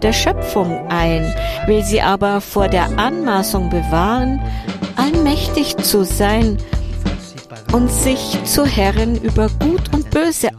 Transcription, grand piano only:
X:1
M:4/4
L:1/8
Q:"Swing 16ths" 1/4=94
K:Edor
V:1 name="Grand piano"
[E,B,FGd] [E,B,FGd]3 z4 | [A,,A,DGB] [A,,A,DGc]3 z4 | [E,B,FGd] [E,B,FGd]3 z4 | [A,,A,DGB] [A,,A,DGc]3 z4 |]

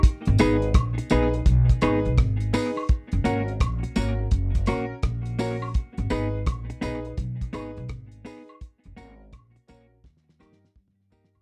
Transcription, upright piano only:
X:1
M:4/4
L:1/16
Q:"Swing 16ths" 1/4=84
K:G#m
V:1 name="Upright piano"
z2 [DGB] z3 [DGB] [GB] z2 [DGB] z3 [DGB] z | z2 [CFA] z3 [CFA] [FA] z2 [CFA] z3 [CFA] z | z2 [DGB] z3 [DGB] [GB] z2 [DGB] z3 [DGB] z | z2 [CFA] z3 [CFA] [FA] z2 [D=GA] z3 [DGA] z |]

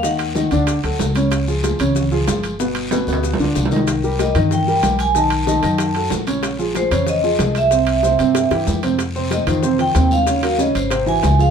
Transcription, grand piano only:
X:1
M:4/4
L:1/8
Q:1/4=188
K:Fm
V:1 name="Grand piano"
[E,Ee]2 [E,Ee] [=D,=D=d]2 [^F,^F=A]2 [_D,_D_d]- | [D,Dd] [F,FA] [F,FA] [D,Dd]2 [F,FA] [F,FA]2 | [=B,,=B,=B]2 [B,,B,B] [B,,B,B]2 [=D,=DF]2 [E,Ee]- | [E,Ee] [G,GB] [G,GB] [E,Ee]2 [G,GB] [G,GB]2 |
[^D,^D^d]2 [D,Dd] [D,Dd]2 [^F,^F=A]2 [^C,^C^c]- | [^C,^C^c] [F,FA] [F,FA] [D,Dd]2 [F,FA] [F,FA]2 | [C,Cc]2 [C,Cc] [C,Cc]2 [=E,=EG]2 [C,Cc] | z [C,Cc]2 [E,EF] [C,Cc] [E,EF] [C,Cc]2 |
[D,Dd] [_G,_GB] [D,Dd]2 [C,Cc] [=E,=EG]2 [F,FA] |]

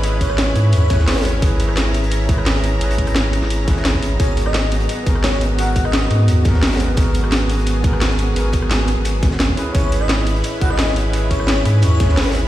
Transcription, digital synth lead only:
X:1
M:4/4
L:1/16
Q:1/4=173
K:C#dor
V:1 name="Digital synth lead"
z2 c4 z2 c6 z2 | z16 | z16 | c2 z d2 z6 z c c z2 |
f2 z d4 z8 z | z16 | z16 | c2 z d2 z4 z f d2 z3 |
z2 c4 z2 c6 z2 |]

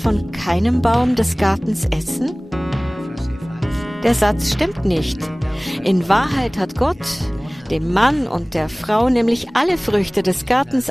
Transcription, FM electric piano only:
X:1
M:4/4
L:1/16
Q:"Swing 16ths" 1/4=67
K:B
V:1 name="FM electric piano"
[F,B,CEG]3 [F,B,CEG] z2 [F,B,CEF]3 [F,B,CEG]2 [F,B,CEG]2 [F,B,CDG]3 | [F,B,CDG]3 [F,B,CDG] z2 [F,B,CDF]3 [F,B,CDG]2 [F,B,CDG]2 [F,B,CDG]3 | [F,A,B,DG]3 [F,A,B,DG] z2 [F,A,B,DF]3 [F,A,B,DG]2 [F,A,B,DG]2 [F,A,B,DG]3 |]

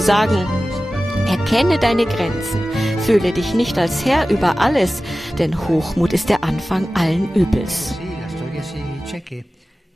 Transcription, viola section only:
X:1
M:4/4
L:1/8
Q:1/4=131
K:Dm
V:1 name="Viola section"
D2 C2 B,2 D2- | D2 E4 E2 | F6- F z | D D D D D D D D |
E E E E E E E E |]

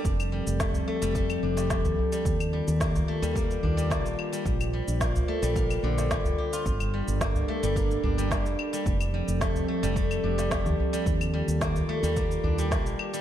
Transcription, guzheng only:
X:1
M:4/4
L:1/16
Q:1/4=109
K:Fmix
V:1 name="Guzheng"
z2 G,2 A, z A, G, A,2 D G, A, z2 G, | z2 G,2 B, z A, G, B,2 D G, B, z2 G, | z2 G,2 B, z A, G, B, z D, G, G, z G F | z2 G,2 B, z A, G, B,2 D G, B, z2 G, |
z2 G,2 A, z A, G, A,2 D G, A, z2 G, | z2 G,2 B, z A, G, B,2 D G, B, z2 G, |]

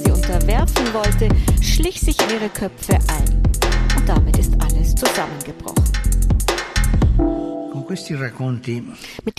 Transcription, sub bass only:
X:1
M:4/4
L:1/16
Q:"Swing 16ths" 1/4=168
K:Ephr
V:1 name="Sub bass" clef=bass
z3 E,,,3 E,,, z4 D,,,3 F,,,2 | E,,,4 z2 F,,, z8 z | z3 F,,,3 F,,, z E,,,8- | E,,,3 F,,,3 F,,, z8 z |
z3 F,,,3 F,,, z4 E,,, E,,,2 D,,,2 | z16 |]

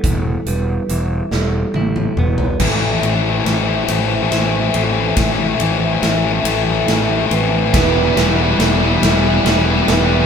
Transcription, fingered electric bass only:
X:1
M:6/8
L:1/8
Q:3/8=47
K:Am
V:1 name="Fingered electric bass" clef=bass
E,,, E,,, E,,, E,,, A,,, E,,, | A,,, A,,, A,,, A,,, A,,, A,,, | A,,, A,,, A,,, A,,, A,,, A,,, | E,,, E,,, E,,, E,,, E,,, E,,, |]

